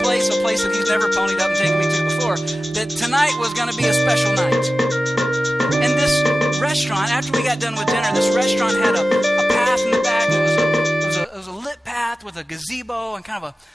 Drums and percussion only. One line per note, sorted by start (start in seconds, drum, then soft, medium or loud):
0.04 shaker medium
0.20 shaker medium
0.31 shaker medium
0.47 shaker soft
0.58 shaker medium
0.73 shaker soft
0.85 shaker medium
1.01 shaker soft
1.12 shaker medium
1.28 shaker medium
1.39 shaker medium
1.55 shaker medium
1.66 shaker medium
1.82 shaker soft
1.93 shaker medium
2.09 shaker medium
2.20 shaker medium
2.36 shaker medium
2.47 shaker medium
2.63 shaker soft
2.74 shaker medium
2.90 shaker medium
3.02 shaker medium
3.17 shaker soft
3.28 shaker medium
3.44 shaker medium
3.56 shaker medium
3.71 shaker medium
3.82 shaker medium
3.99 shaker soft
4.09 shaker medium
4.25 shaker medium
4.36 shaker medium
4.52 cross-stick medium
4.52 shaker medium
4.64 shaker medium
4.79 cross-stick medium
4.79 shaker soft
4.90 shaker medium
5.06 shaker medium
5.17 cross-stick medium
5.17 shaker medium
5.33 shaker soft
5.45 shaker medium
5.60 cross-stick medium
5.60 shaker medium
5.72 shaker medium
5.87 shaker medium
5.99 shaker medium
6.15 shaker soft
6.25 cross-stick medium
6.25 shaker medium
6.41 cross-stick medium
6.41 shaker soft
6.53 shaker medium
6.69 shaker medium
6.80 shaker medium
6.96 shaker soft
7.07 shaker medium
7.22 shaker medium
7.34 cross-stick medium
7.34 shaker medium
7.49 shaker soft
7.61 shaker medium
7.76 shaker medium
7.88 cross-stick medium
7.88 shaker medium
8.04 shaker medium
8.15 shaker medium
8.31 shaker soft
8.42 shaker medium
8.58 shaker medium
8.69 shaker medium
8.85 cross-stick medium
8.85 shaker medium
8.96 shaker medium
9.11 cross-stick medium
9.11 shaker soft
9.23 shaker medium
9.38 shaker medium
9.50 cross-stick medium
9.50 shaker medium
9.66 shaker soft
9.77 shaker medium
9.93 cross-stick medium
9.93 shaker medium
10.04 shaker medium
10.20 shaker medium
10.31 shaker medium
10.47 shaker soft
10.58 cross-stick loud
10.58 shaker medium
10.74 cross-stick medium
10.74 shaker medium
10.85 shaker medium
11.01 shaker medium
11.12 shaker medium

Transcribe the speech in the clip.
place, a place that he's never ponied up and taken me to before, that tonight was going to be a special night. And this restaurant, after we got done with dinner, this restaurant had a, a path in the back, and it was a it was, a, it was a lit path with a gazebo and kind of